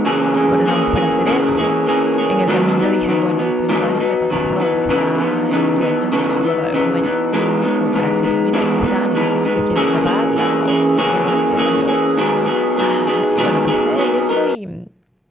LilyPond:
\new Staff \with { instrumentName = "Clean electric guitar" } { \time 4/4 \key gis \minor \tempo 4 = 99 <fis, cis e ais cis' gis'>8 <e ais cis' gis'>8 <e ais cis' gis'>8 <e ais cis' gis'>8 <fis, cis e ais cis' gis'>8 <e ais cis' gis'>8 <e ais cis' gis'>8 <e ais cis' gis'>8 | <gis, dis fis b dis'>8 <fis b dis'>8 <dis fis b dis'>8 <fis b dis'>8 <gis, dis fis b dis'>8 <fis b dis'>8 <dis fis b dis'>8 <e b dis'>8 | <cis e b dis'>8 <e b dis'>8 <cis e b dis'>8 <e b dis'>8 <cis e b dis'>8 <e b dis'>8 <cis e b dis'>8 <e b dis'>8 | <e gis b dis'>8 <gis b dis'>8 <e gis b dis'>8 <gis b dis'>8 <e gis b dis'>8 <gis b dis'>8 <e gis b dis'>8 <gis b dis'>8 |
<fis, cis e ais cis' gis'>8 <e ais cis' gis'>8 <e ais cis' gis'>8 <e ais cis' gis'>8 <fis, cis e ais cis' gis'>8 <e ais cis' gis'>8 <e ais cis' gis'>8 <e ais cis' gis'>8 | <gis, dis fis b dis' gis'>8 <fis b dis' gis'>8 <fis b dis' gis'>8 <fis b dis' gis'>8 <gis, dis fis b dis' gis'>8 <fis b dis' gis'>8 <fis b dis' gis'>8 <fis b dis' ais'>8 | }